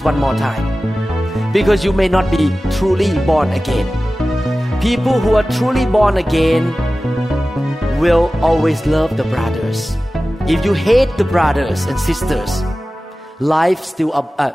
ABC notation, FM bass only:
X:1
M:4/4
L:1/16
Q:1/4=116
K:F#dor
V:1 name="FM bass" clef=bass
A,,, A,,, A,,2 A,,,2 A,, A,, E,,2 A,,2 F,,,2 E,,,2 | F,,, F,,, F,,2 F,,,2 F,, F,, C,,2 F,,2 G,,,2 A,,,2 | B,,, B,,, B,,2 B,,,2 B,, B,, F,,,2 B,,2 G,,,2 A,,,2 | B,,, B,,, B,,2 B,,,2 B,, B,, C,,2 C,2 F,,,2 G,,,2 |
A,,, A,,, A,,2 A,,,2 A,, A,, E,,2 A,,2 F,,,2 E,,,2 | F,,, F,,, F,,2 F,,,2 F,, F,, C,,2 F,,2 F,,,2 E,,,2 | F,,,2 z12 z2 |]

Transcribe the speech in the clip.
one more time. Because you may not be truly born again. People who are truly born again will always love the brothers. If you hate the brothers and sisters, life still uh,